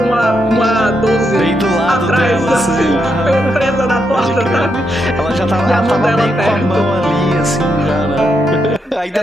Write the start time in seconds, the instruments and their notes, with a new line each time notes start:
Already playing: cello D2, woodwind section C3 D4 F4, koto C4 D4 F4
0.22 cello A2, koto A3
0.51 koto F4
0.78 cello D2, koto C4
1.06 koto G4
1.34 cello C2, woodwind section A#3 D#4, koto D4
1.64 koto G4
1.91 cello G2, koto C4
2.19 koto G4
2.47 cello C2, koto A#3
2.77 koto G4
3.04 cello G2, koto C4
3.33 woodwind section C4, koto G4
3.61 cello C2, koto C4
3.89 koto A#4
4.18 cello G2, koto A#3
4.46 koto G4
4.74 cello F2, koto C4
5.03 koto G4
5.30 cello G2, woodwind section C3 A3 A#3 F4, koto C4
5.59 koto F4
5.87 cello D3, koto C4
6.17 koto F4
6.45 cello G2, koto C4
6.74 koto F4
7.03 cello D3, koto D4
7.31 koto F4
7.60 cello G2, koto C4
7.89 koto F4
8.17 cello D3, koto A3
8.47 koto F4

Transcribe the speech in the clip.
uma, uma 12. Bem do lado atrás, dela, assim, assim presa na porta, sabe? Ela já tava, ela tava meio perto. com a mão ali, assim, já, né? Ainda